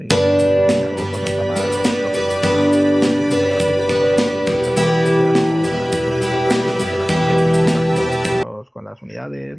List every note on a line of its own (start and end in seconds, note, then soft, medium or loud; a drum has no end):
0.10 0.94 G1 loud
0.10 0.98 G2 medium
0.10 0.98 D3 medium
0.10 0.97 G3 medium
0.10 0.98 B3 medium
0.10 0.97 D4 medium
0.10 8.43 G4 medium
0.10 8.43 B4 medium
0.10 0.99 B4 medium
0.10 4.43 D5 medium
0.10 4.43 B5 medium
0.10 kick loud
0.10 shaker medium
0.39 shaker soft
0.69 snare loud
0.69 shaker medium
0.97 1.24 G1 medium
0.97 1.55 G3 medium
0.97 1.56 B3 medium
0.97 1.56 D4 medium
0.97 1.57 B4 medium
0.97 shaker soft
1.14 shaker soft
1.26 2.10 G1 medium
1.26 kick medium
1.26 shaker medium
1.55 1.83 G3 medium
1.55 1.84 B3 medium
1.55 1.84 D4 medium
1.55 1.85 B4 medium
1.55 shaker medium
1.72 shaker soft
1.84 2.12 G3 medium
1.84 2.13 B3 medium
1.84 2.14 D4 medium
1.84 2.14 B4 medium
1.84 snare loud
1.84 shaker medium
2.13 2.41 F#1 medium
2.13 2.42 G3 medium
2.13 2.42 B3 medium
2.13 2.42 D4 medium
2.13 2.43 B4 medium
2.13 shaker soft
2.30 shaker soft
2.43 3.27 G1 loud
2.43 3.30 G2 medium
2.43 3.30 D3 medium
2.43 3.30 G3 medium
2.43 3.31 B3 loud
2.43 3.31 D4 medium
2.43 3.32 B4 medium
2.43 kick loud
2.43 shaker medium
2.73 shaker soft
3.02 snare loud
3.02 shaker medium
3.30 3.57 G1 medium
3.30 3.88 G3 medium
3.30 3.89 B3 medium
3.30 3.89 D4 medium
3.30 3.90 B4 medium
3.30 shaker soft
3.60 4.43 G1 medium
3.60 kick medium
3.60 shaker medium
3.88 4.16 G3 medium
3.88 4.17 B3 medium
3.88 4.18 D4 medium
3.88 4.18 B4 medium
3.88 kick medium
3.88 shaker medium
4.17 4.46 G3 medium
4.17 4.47 B3 medium
4.17 4.47 D4 medium
4.17 4.48 B4 medium
4.17 snare loud
4.17 shaker medium
4.47 5.60 E1 medium
4.47 4.76 G3 medium
4.47 4.76 B3 medium
4.47 4.76 E4 medium
4.47 4.76 G4 medium
4.47 8.43 E5 medium
4.47 6.77 B5 medium
4.47 kick loud
4.47 shaker medium
4.63 shaker soft
4.76 5.63 E3 medium
4.76 5.63 G3 medium
4.76 5.64 B3 medium
4.76 5.64 E4 loud
4.76 5.65 G4 loud
4.76 shaker medium
5.06 shaker soft
5.35 snare loud
5.35 shaker medium
5.63 5.90 E1 medium
5.63 6.21 G3 medium
5.63 6.22 B3 medium
5.63 6.22 E4 medium
5.63 6.23 G4 medium
5.63 shaker soft
5.92 6.76 E1 medium
5.92 kick medium
5.92 shaker medium
6.21 6.49 G3 medium
6.21 6.50 B3 medium
6.21 6.51 E4 medium
6.21 6.52 G4 medium
6.21 shaker medium
6.50 6.78 G3 medium
6.50 6.79 B3 medium
6.50 6.80 E4 medium
6.50 6.80 G4 medium
6.50 snare loud
6.50 shaker medium
6.67 snare soft
6.79 7.07 F#1 medium
6.79 7.08 G3 medium
6.79 7.09 B3 medium
6.79 7.09 E4 medium
6.79 7.09 G4 medium
6.79 8.43 A5 medium
6.79 shaker soft
7.09 7.92 E1 loud
7.09 7.96 E3 medium
7.09 7.96 G3 medium
7.09 7.97 B3 medium
7.09 7.96 E4 medium
7.09 7.98 G4 loud
7.09 kick loud
7.09 shaker medium
7.38 shaker soft
7.54 shaker medium
7.67 snare loud
7.67 shaker medium
7.96 8.23 E1 medium
7.96 8.43 G3 medium
7.96 8.43 B3 medium
7.96 8.43 E4 medium
7.96 8.43 G4 medium
7.96 shaker soft
8.12 shaker soft
8.25 8.43 E1 medium
8.25 kick loud
8.25 shaker medium